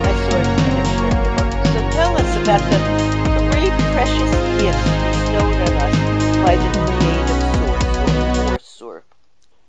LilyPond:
<<
  \new Staff \with { instrumentName = "Analog synth pad" } { \time 4/4 \key aes \mixolydian \tempo 4 = 112 << { <ges bes' bes''>1 | <aes' c'' c'''>1~ | <aes' c'' c'''>1 | <ges' ces'' ces'''>1 | } \\ { des''1 | ees''1~ | ees''1~ | ees''1 | } >> }
  \new Staff \with { instrumentName = "Analog polysynth" } { \time 4/4 \key aes \mixolydian <des' ges' bes' des''>8. <des' ges' bes' des''>2.~ <des' ges' bes' des''>16 | <c' ees' aes' c''>8. <c' ees' aes' ees''>2.~ <c' ees' aes' ees''>16 | <c' ees' aes' c''>8. <c' ees' aes' c''>2.~ <c' ees' aes' c''>16 | <ces' ees' ges' ces''>8. <ces' ees' ges' des''>2.~ <ces' ees' ges' des''>16 | }
  \new Staff \with { instrumentName = "Supersaw synth" } { \time 4/4 \key aes \mixolydian bes4 c'8 bes2 r8 | f'4 ees'4 ees'2 | f'4 ees'4 ees'4. ees'8~ | ees'4 des'4 ces'2 | }
  \new Staff \with { instrumentName = "Analog synth bass" } { \clef bass \time 4/4 \key aes \mixolydian ges,,1 | aes,,1~ | aes,,1 | ces,1 | }
  \new DrumStaff \with { instrumentName = "Drums" } \drummode { \time 4/4 <hh bd>16 hh16 <hh toml>16 hh16 <hh sn>16 hh16 <hho sn>16 hh16 <hh bd>16 hh16 <hh bd>16 hh16 <hh sn>16 hh16 hho16 hh16 | <hh bd>16 <hh sn>16 <hh toml>16 hh16 <hh sn>16 hh16 hho16 hh16 <hh bd>16 hh16 <hh bd>16 hh16 <hh sn>16 hh16 hho16 hh16 | <hh bd>16 hh16 <hh toml>16 hh16 <hh sn>16 hh16 <hho sn>16 hh16 <hh bd>16 hh16 <hh bd>16 hh16 <hh sn>16 hh16 hho16 hh16 | <hh bd>16 <hh sn>16 <hh toml>16 hh16 <hh sn>16 hh16 hho16 hh16 <hh bd>16 hh16 <hh bd>16 hh16 <hh sn>16 hh16 hho16 hh16 | }
>>